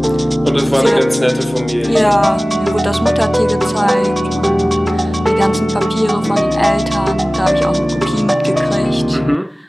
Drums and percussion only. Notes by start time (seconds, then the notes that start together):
0.04 shaker
0.19 shaker
0.31 shaker
0.46 shaker
0.59 shaker
0.74 shaker
0.87 shaker
1.01 shaker
1.14 shaker
1.29 shaker
1.41 shaker
1.56 shaker
1.69 shaker
1.84 shaker
1.96 shaker
2.11 shaker
2.24 high agogo, shaker
2.39 shaker
2.51 high agogo, shaker
2.66 cross-stick, shaker
2.78 low woodblock, shaker
2.94 high agogo, shaker
3.07 shaker
3.21 high agogo, shaker
3.34 shaker
3.49 shaker
3.61 cross-stick, high agogo, shaker
3.77 shaker
3.88 high agogo, low woodblock, shaker
4.04 shaker
4.16 high agogo, shaker
4.32 shaker
4.44 high agogo, shaker
4.59 shaker
4.71 high agogo, shaker
4.87 cross-stick, shaker
4.99 low woodblock, shaker
5.14 high agogo, shaker
5.26 cross-stick, shaker
5.41 high agogo, shaker
5.54 shaker
5.69 shaker
5.81 cross-stick, high agogo, shaker
5.97 shaker
6.09 high agogo, low woodblock, shaker
6.24 shaker
6.37 high agogo, shaker
6.52 shaker
6.64 high agogo, shaker
6.79 shaker
6.91 high agogo, shaker
7.07 cross-stick, shaker
7.19 low woodblock, shaker
7.34 high agogo, shaker
7.47 shaker
7.62 high agogo, shaker
7.74 shaker
7.89 shaker
8.01 cross-stick, high agogo, shaker
8.17 shaker
8.29 high agogo, low woodblock, shaker
8.45 shaker
8.57 high agogo, shaker
8.72 shaker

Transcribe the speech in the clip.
Und das war eine ganz nette Familie. Ja, mir wurde das Muttertier gezeigt und die ganzen Papiere von den Eltern. Da habe ich auch eine Kopie mitgekriegt. Mhm.